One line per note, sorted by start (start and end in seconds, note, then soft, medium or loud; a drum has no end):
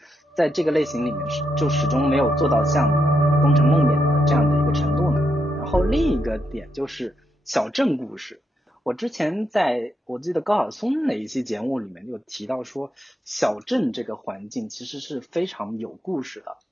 0.13 7.72 E2 medium
0.13 7.72 D3 medium
0.13 7.64 D5 medium
4.33 5.92 D4 soft
5.16 10.79 G4 soft
5.73 11.36 F4 medium
5.73 concert bass drum medium
5.77 11.39 A4 medium